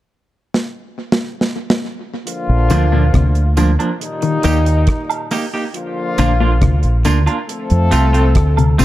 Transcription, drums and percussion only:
0.54 snare medium
1.12 snare medium
1.41 snare medium
1.70 snare medium
2.27 closed hi-hat medium
2.70 closed hi-hat medium
2.70 tambourine soft
3.14 kick loud
3.14 cross-stick medium
3.14 closed hi-hat medium
3.35 closed hi-hat soft
3.57 closed hi-hat medium
3.57 tambourine medium
3.79 closed hi-hat soft
3.79 high woodblock medium
4.01 closed hi-hat medium
4.22 closed hi-hat soft
4.43 closed hi-hat medium
4.43 tambourine medium
4.66 closed hi-hat medium
4.87 kick loud
4.87 cross-stick loud
4.87 closed hi-hat medium
5.10 closed hi-hat medium
5.10 high woodblock medium
5.31 open hi-hat medium
5.31 tambourine medium
5.74 closed hi-hat loud
6.18 closed hi-hat medium
6.18 tambourine soft
6.62 kick loud
6.62 cross-stick loud
6.62 closed hi-hat medium
6.83 closed hi-hat soft
7.05 closed hi-hat medium
7.05 tambourine medium
7.27 closed hi-hat soft
7.27 high woodblock medium
7.49 closed hi-hat medium
7.70 closed hi-hat soft
7.92 closed hi-hat medium
7.92 tambourine medium
8.14 closed hi-hat medium
8.35 kick loud
8.35 cross-stick loud
8.35 closed hi-hat medium
8.57 closed hi-hat medium
8.57 high woodblock medium
8.79 open hi-hat medium
8.79 tambourine medium

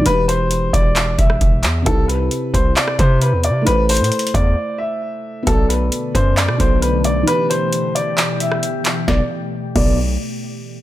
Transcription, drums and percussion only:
0.06 closed hi-hat medium
0.29 closed hi-hat medium
0.51 closed hi-hat medium
0.73 kick medium
0.73 closed hi-hat medium
0.96 clap loud
0.96 closed hi-hat medium
1.18 kick loud
1.18 closed hi-hat medium
1.30 cross-stick medium
1.41 kick loud
1.41 closed hi-hat medium
1.63 clap loud
1.63 closed hi-hat medium
1.86 kick loud
1.86 closed hi-hat medium
2.09 closed hi-hat medium
2.31 closed hi-hat medium
2.54 kick medium
2.54 closed hi-hat medium
2.76 clap loud
2.76 closed hi-hat medium
2.88 cross-stick loud
2.99 kick loud
2.99 closed hi-hat medium
3.21 closed hi-hat medium
3.44 closed hi-hat medium
3.67 closed hi-hat medium
3.89 closed hi-hat medium
3.89 open hi-hat medium
3.97 closed hi-hat medium
4.04 closed hi-hat medium
4.12 closed hi-hat medium
4.19 closed hi-hat medium
4.27 closed hi-hat medium
4.34 kick medium
4.34 closed hi-hat medium
5.47 kick loud
5.47 closed hi-hat medium
5.70 closed hi-hat medium
5.92 closed hi-hat medium
6.15 kick medium
6.15 closed hi-hat medium
6.37 clap loud
6.37 closed hi-hat medium
6.49 cross-stick loud
6.60 kick loud
6.60 closed hi-hat medium
6.82 closed hi-hat medium
7.04 closed hi-hat medium
7.28 closed hi-hat medium
7.51 closed hi-hat medium
7.73 closed hi-hat medium
7.96 closed hi-hat medium
8.18 clap loud
8.18 closed hi-hat medium
8.40 closed hi-hat medium
8.52 cross-stick medium
8.63 closed hi-hat medium
8.85 clap loud
8.85 closed hi-hat medium
9.08 kick loud
9.08 snare medium
9.76 kick loud
9.76 crash medium

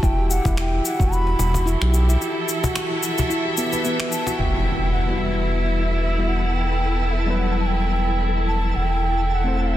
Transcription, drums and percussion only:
0.03 kick loud
0.03 cabasa soft
0.31 cabasa medium
0.45 cajon bass medium
0.45 kick medium
0.45 cabasa soft
0.57 finger snap medium
0.57 cabasa soft
0.85 cabasa medium
1.00 kick loud
1.00 cabasa soft
1.13 cabasa soft
1.27 cajon slap soft
1.39 cajon slap medium
1.39 cabasa medium
1.54 cajon bass medium
1.54 cajon slap soft
1.54 cabasa soft
1.67 cabasa soft
1.81 finger snap medium
1.81 cajon slap soft
1.94 cabasa medium
2.09 cabasa soft
2.22 cabasa soft
2.49 cabasa medium
2.64 cajon bass medium
2.64 cabasa soft
2.76 finger snap medium
2.76 cajon slap medium
2.76 cabasa soft
3.03 cabasa medium
3.18 cajon bass medium
3.18 cajon slap soft
3.18 cabasa soft
3.31 cabasa soft
3.57 cabasa medium
3.73 cajon slap soft
3.73 cabasa soft
3.85 cabasa soft
4.00 finger snap medium
4.12 cabasa medium
4.27 cajon slap medium
4.27 cabasa soft
4.82 cabasa soft

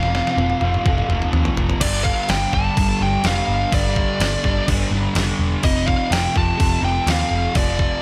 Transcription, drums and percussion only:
0.03 snare medium
0.15 snare medium
0.27 snare medium
0.38 high tom medium
0.50 high tom medium
0.61 high tom medium
0.74 mid tom medium
0.86 kick loud
0.86 mid tom medium
0.98 mid tom medium
1.10 mid tom medium
1.22 mid tom medium
1.33 mid tom medium
1.45 floor tom medium
1.57 floor tom loud
1.70 floor tom medium
1.81 kick loud
1.81 crash loud
1.81 crash medium
2.05 kick medium
2.29 snare loud
2.29 crash medium
2.53 kick medium
2.77 kick loud
2.77 crash medium
3.24 snare loud
3.24 crash medium
3.72 kick loud
3.72 crash medium
3.96 kick medium
4.20 snare loud
4.20 crash medium
4.44 kick medium
4.68 kick loud
4.68 crash medium
5.15 snare loud
5.15 crash medium
5.63 kick loud
5.63 crash medium
5.88 kick medium
6.12 snare loud
6.12 crash medium
6.36 kick medium
6.60 kick loud
6.60 crash medium
7.07 snare loud
7.07 crash medium
7.55 kick loud
7.55 crash medium
7.79 kick medium

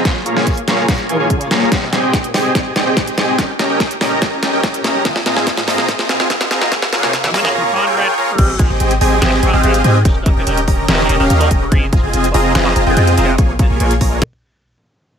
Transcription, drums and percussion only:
0.05 kick loud
0.05 snare medium
0.05 closed hi-hat medium
0.26 closed hi-hat medium
0.37 snare medium
0.47 kick medium
0.47 closed hi-hat medium
0.57 closed hi-hat medium
0.68 snare medium
0.68 closed hi-hat medium
0.88 kick medium
0.88 snare medium
0.88 closed hi-hat medium
1.09 closed hi-hat medium
1.30 kick medium
1.30 closed hi-hat medium
1.41 closed hi-hat medium
1.51 snare medium
1.51 closed hi-hat medium
1.72 kick loud
1.72 snare medium
1.72 closed hi-hat medium
1.93 snare medium
1.93 closed hi-hat medium
2.13 kick medium
2.13 snare medium
2.13 closed hi-hat medium
2.24 closed hi-hat medium
2.34 snare medium
2.34 open hi-hat medium
2.55 kick loud
2.55 snare medium
2.55 closed hi-hat medium
2.76 snare medium
2.76 closed hi-hat medium
2.97 kick medium
2.97 snare medium
2.97 closed hi-hat medium
3.07 closed hi-hat medium
3.18 snare medium
3.18 closed hi-hat medium
3.38 kick loud
3.38 snare medium
3.38 closed hi-hat medium
3.59 snare medium
3.59 closed hi-hat medium
3.80 kick loud
3.80 snare medium
3.80 closed hi-hat medium
3.91 closed hi-hat medium
4.01 snare medium
4.01 open hi-hat loud
4.22 kick loud
4.22 snare medium
4.22 closed hi-hat medium
4.43 snare medium
4.43 closed hi-hat medium
4.63 kick loud
4.63 snare medium
4.63 closed hi-hat medium
4.74 closed hi-hat medium
4.84 snare medium
4.84 closed hi-hat medium
5.05 kick loud
5.05 snare medium
5.05 closed hi-hat medium
5.16 snare medium
5.26 snare medium
5.26 closed hi-hat medium
5.37 snare medium
5.47 kick loud
5.47 snare loud
5.47 closed hi-hat medium
5.57 snare medium
5.57 closed hi-hat medium
5.68 snare medium
5.68 open hi-hat loud
5.78 snare medium
5.88 kick loud
5.88 snare medium
5.88 closed hi-hat medium
5.99 snare medium
6.09 snare loud
6.09 closed hi-hat medium
6.20 snare medium
6.30 kick loud
6.30 snare loud
6.30 closed hi-hat medium
6.41 snare medium
6.41 closed hi-hat medium
6.51 snare loud
6.51 closed hi-hat medium
6.62 snare medium
6.72 kick loud
6.72 snare loud
6.72 closed hi-hat medium
6.82 snare medium
6.93 snare loud
6.93 closed hi-hat medium
7.03 snare medium
7.13 kick loud
7.13 snare loud
7.13 closed hi-hat medium
7.24 snare medium
7.24 closed hi-hat medium
7.34 snare loud
7.34 open hi-hat medium
7.45 snare loud
8.38 kick loud
8.38 closed hi-hat medium
8.38 crash loud
8.59 kick loud
8.59 closed hi-hat medium
8.80 closed hi-hat medium
8.91 closed hi-hat medium
9.01 open hi-hat medium
9.22 snare loud
9.22 closed hi-hat medium
9.43 closed hi-hat medium
9.64 closed hi-hat medium
9.74 closed hi-hat medium
9.84 closed hi-hat medium
10.05 kick loud
10.05 closed hi-hat medium
10.26 kick loud
10.26 closed hi-hat medium
10.47 closed hi-hat medium
10.57 closed hi-hat medium
10.68 kick medium
10.68 open hi-hat medium
10.88 snare loud
10.88 closed hi-hat medium
11.09 closed hi-hat medium
11.30 closed hi-hat medium
11.41 closed hi-hat medium
11.51 kick medium
11.51 closed hi-hat medium
11.72 kick loud
11.72 closed hi-hat medium
11.93 kick loud
11.93 closed hi-hat medium
12.13 closed hi-hat medium
12.24 closed hi-hat medium
12.34 open hi-hat medium
12.55 snare loud
12.55 closed hi-hat medium
12.76 closed hi-hat medium
12.97 closed hi-hat medium
13.07 closed hi-hat medium
13.18 closed hi-hat medium
13.38 kick loud
13.38 closed hi-hat medium
13.59 kick loud
13.59 closed hi-hat medium
13.80 closed hi-hat medium
13.91 closed hi-hat medium
14.01 kick medium
14.01 open hi-hat medium

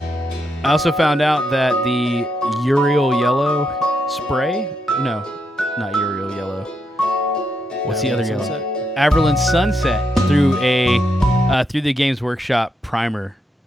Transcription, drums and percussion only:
0.31 ride medium
9.11 kick medium
9.11 ride medium
9.46 ride soft
9.81 ride medium
10.16 snare loud
10.16 ride medium
10.52 ride medium
10.87 ride medium
11.22 kick medium
11.22 ride medium

